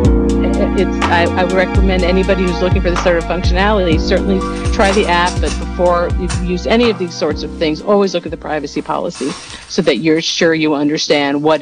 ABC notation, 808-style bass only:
X:1
M:4/4
L:1/16
Q:1/4=62
K:Cm
V:1 name="808-style bass" clef=bass
B,,,4 F,,3/2 B,,,3/2 B,,,4 A,,,3 B,,,2 | =B,,,2 A,,, B,,,3 B,,,3 B,,,3 =B,,2 C,,2 | z2 C,,4- C,, C,,4 C,, z4 |]